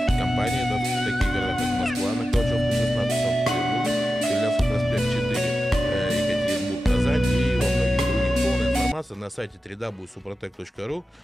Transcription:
0.00 0.44 B3 soft
0.00 1.20 D4 soft
0.00 0.82 F#4 soft
0.07 1.96 B2 medium
0.07 1.93 F#5 medium
0.07 kick medium
0.07 closed hi-hat medium
0.45 1.57 B3 soft
0.45 closed hi-hat soft
0.82 3.09 F#4 soft
0.82 closed hi-hat soft
1.20 1.96 D4 soft
1.20 kick medium
1.20 cross-stick medium
1.20 closed hi-hat medium
1.58 2.34 B3 soft
1.58 closed hi-hat soft
1.95 3.45 D4 soft
1.95 closed hi-hat soft
2.33 4.23 B2 medium
2.33 3.13 D5 medium
2.33 kick medium
2.33 closed hi-hat medium
2.71 3.83 A3 soft
2.71 closed hi-hat soft
3.09 5.35 F#4 soft
3.09 3.49 E5 medium
3.09 closed hi-hat soft
3.46 4.20 D4 soft
3.46 3.87 F#5 medium
3.46 cross-stick medium
3.46 closed hi-hat medium
3.84 4.95 A3 soft
3.84 4.24 D5 medium
3.84 closed hi-hat soft
4.21 5.72 D4 medium
4.21 4.62 E5 medium
4.21 closed hi-hat soft
4.58 6.47 B2 soft
4.58 4.98 D5 medium
4.58 kick medium
4.58 closed hi-hat medium
4.97 6.09 A3 soft
4.97 5.37 B4 medium
4.97 closed hi-hat soft
5.34 7.59 F#4 soft
5.34 5.74 C#5 medium
5.34 closed hi-hat soft
5.72 6.46 D4 soft
5.72 6.54 D5 medium
5.72 kick medium
5.72 cross-stick medium
5.72 closed hi-hat medium
6.10 6.85 A3 soft
6.10 closed hi-hat soft
6.47 6.85 D4 soft
6.47 closed hi-hat soft
6.85 8.92 B1 medium
6.85 7.21 B3 medium
6.85 7.61 B4 medium
6.85 kick medium
6.85 closed hi-hat medium
7.22 8.34 B3 soft
7.22 closed hi-hat soft
7.59 8.92 F#4 soft
7.59 8.78 C#5 medium
7.59 closed hi-hat medium
7.98 8.72 C#4 medium
7.98 cross-stick medium
7.98 closed hi-hat medium
8.35 8.92 B3 soft
8.35 closed hi-hat soft
8.73 8.92 C#4 medium
8.73 8.92 F#5 medium
8.73 closed hi-hat soft

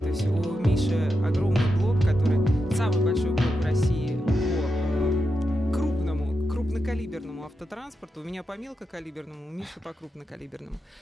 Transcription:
0.00 0.12 D2 medium
0.00 0.16 D3 medium
0.00 0.16 A3 medium
0.00 4.25 A3 medium
0.00 0.16 C#4 medium
0.00 0.17 C#4 medium
0.00 0.17 E4 medium
0.00 0.17 F#4 medium
0.19 0.38 G2 medium
0.19 4.24 F#3 medium
0.19 4.24 B3 medium
0.19 closed hi-hat medium
0.43 closed hi-hat soft
0.64 1.36 G2 medium
0.64 2.19 A3 medium
0.64 2.19 B3 medium
0.64 2.20 D4 medium
0.64 2.20 F#4 medium
0.64 kick loud
0.64 closed hi-hat medium
0.89 closed hi-hat soft
1.10 closed hi-hat medium
1.34 2.39 G1 medium
1.34 closed hi-hat soft
1.56 snare loud
1.56 closed hi-hat medium
1.80 closed hi-hat soft
2.01 4.26 F#4 medium
2.01 kick medium
2.01 closed hi-hat medium
2.24 4.22 A3 medium
2.24 4.23 B3 medium
2.24 4.23 D4 medium
2.24 4.24 F#4 medium
2.24 closed hi-hat soft
2.47 kick loud
2.47 closed hi-hat medium
2.70 3.05 G2 medium
2.70 snare soft
2.70 closed hi-hat soft
2.93 closed hi-hat medium
3.16 3.63 D2 medium
3.16 closed hi-hat soft
3.38 snare loud
3.38 closed hi-hat medium
3.61 3.78 G1 medium
3.61 closed hi-hat soft
3.83 4.19 B2 medium
3.83 kick medium
3.83 closed hi-hat medium
4.08 closed hi-hat soft
4.25 6.97 D2 medium
4.25 7.39 D3 medium
4.25 7.37 A3 medium
4.25 7.39 A3 medium
4.25 7.38 C#4 medium
4.25 7.39 C#4 medium
4.25 7.39 E4 medium
4.25 7.39 F#4 medium
4.25 kick medium
4.25 crash medium
4.30 7.41 F#4 medium

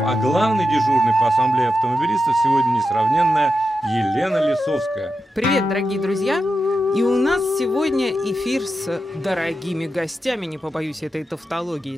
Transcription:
0.00 3.30 A2 soft
0.00 1.99 A5 loud
1.97 2.86 A#5 loud
2.85 2.98 G#5 loud
2.98 3.80 A5 loud
3.82 3.88 A5 medium
3.87 4.25 G5 medium
4.30 4.61 D#5 medium
4.59 4.70 C#5 medium
4.70 5.17 D5 medium
5.44 8.82 G3 medium
5.50 9.88 G4 medium

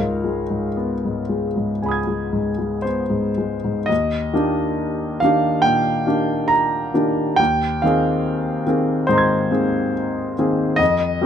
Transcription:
0.00 1.79 C#2 soft
0.00 0.41 G#2 soft
0.00 2.83 F4 soft
0.00 2.83 A#4 soft
0.00 2.83 C#5 soft
0.00 2.87 F5 soft
0.24 0.67 G#3 soft
0.50 0.93 G#2 soft
0.77 1.20 B3 soft
1.05 1.47 G#2 soft
1.29 1.72 G#3 soft
1.56 1.98 G#2 soft
1.82 3.86 C#2 soft
1.82 3.86 G#5 soft
1.82 3.88 B5 soft
1.88 3.89 D#6 soft
1.88 3.91 G#6 soft
2.07 2.50 G#3 soft
2.33 2.76 G#2 soft
2.58 3.02 G#3 soft
2.82 3.29 B3 soft
2.82 3.88 C5 soft
3.10 3.55 G#2 soft
3.38 3.80 G#3 soft
3.64 3.89 G#2 soft
3.86 4.33 D#2 soft
3.86 5.20 D#5 medium
4.33 5.17 D#3 soft
4.33 5.18 A#3 soft
4.33 5.18 D4 soft
4.33 5.18 G4 soft
5.20 5.61 D#3 soft
5.20 5.62 A#3 soft
5.20 5.62 D4 soft
5.20 5.64 F5 medium
5.24 5.62 G4 soft
5.62 6.06 A#2 soft
5.62 6.49 G5 medium
6.07 6.90 D#3 soft
6.07 6.91 A#3 soft
6.07 6.91 D4 soft
6.07 6.91 G4 soft
6.48 7.38 A#5 medium
6.94 7.35 D#3 soft
6.94 7.35 A#3 soft
6.94 7.35 D4 soft
6.94 7.35 G4 soft
7.36 7.81 D#2 soft
7.36 7.81 G5 medium
7.82 8.63 D#3 soft
7.82 8.64 A#3 soft
7.82 8.64 C4 soft
7.82 8.64 G#4 soft
7.82 9.08 F5 medium
8.67 9.04 D#3 soft
8.67 9.05 A#3 soft
8.67 9.05 C4 soft
8.67 9.05 G#4 soft
9.07 9.50 G#2 soft
9.07 9.93 C5 medium
9.07 10.75 D#5 soft
9.12 10.78 A#5 soft
9.12 10.79 C6 soft
9.18 10.81 G#6 soft
9.51 10.34 D#3 soft
9.51 10.33 A#3 soft
9.51 10.34 C4 soft
9.51 10.34 G#4 soft
10.39 10.77 D#3 soft
10.39 10.77 A#3 soft
10.39 10.77 C4 soft
10.39 10.77 G#4 soft
10.76 11.20 F2 soft
10.76 11.25 D#5 medium
11.21 11.25 G3 soft
11.21 11.25 A3 soft

